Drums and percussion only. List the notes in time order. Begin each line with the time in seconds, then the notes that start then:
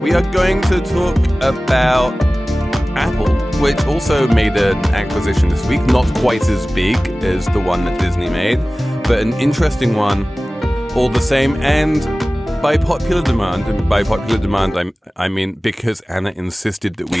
0.11 kick, closed hi-hat
0.24 closed hi-hat
0.37 open hi-hat
0.50 closed hi-hat
0.63 kick, clap, closed hi-hat
0.77 closed hi-hat
0.90 open hi-hat
1.03 closed hi-hat
1.16 kick, closed hi-hat
1.29 closed hi-hat
1.42 open hi-hat
1.55 closed hi-hat
1.68 kick, clap, closed hi-hat
1.82 closed hi-hat, high tom
1.95 open hi-hat
2.08 closed hi-hat
2.21 kick, closed hi-hat
2.34 closed hi-hat
2.47 open hi-hat
2.61 closed hi-hat
2.74 kick, clap, closed hi-hat
2.87 closed hi-hat
3.00 open hi-hat
3.13 closed hi-hat
3.26 kick, closed hi-hat
3.40 closed hi-hat
3.53 open hi-hat, high tom
3.79 kick, clap, closed hi-hat
3.92 closed hi-hat
4.05 open hi-hat
4.19 closed hi-hat, high tom
4.32 kick, closed hi-hat
4.45 closed hi-hat
4.58 clap, open hi-hat, high tom
4.71 closed hi-hat
4.84 kick, clap, closed hi-hat
4.98 closed hi-hat
5.11 clap, open hi-hat
5.24 closed hi-hat
5.37 kick, closed hi-hat
5.50 closed hi-hat
5.63 open hi-hat
5.76 kick, closed hi-hat
5.89 kick, clap, closed hi-hat
6.03 snare, closed hi-hat, high tom
6.16 snare, open hi-hat
6.29 snare, closed hi-hat
6.42 kick, crash
6.68 open hi-hat
6.95 kick, clap
7.21 open hi-hat
7.47 kick
7.74 open hi-hat
8.00 kick, clap
8.26 open hi-hat
8.53 kick
8.79 open hi-hat
9.05 kick, clap
9.32 open hi-hat
9.58 kick
9.84 open hi-hat
10.10 kick, clap
10.37 open hi-hat
10.63 kick
10.89 open hi-hat
11.16 kick, clap
11.42 open hi-hat
11.69 kick
11.95 open hi-hat
12.21 kick, clap
12.47 open hi-hat
12.74 kick
13.00 open hi-hat
13.26 kick, clap
13.52 open hi-hat
13.79 kick
14.05 open hi-hat
14.31 kick, clap
14.58 open hi-hat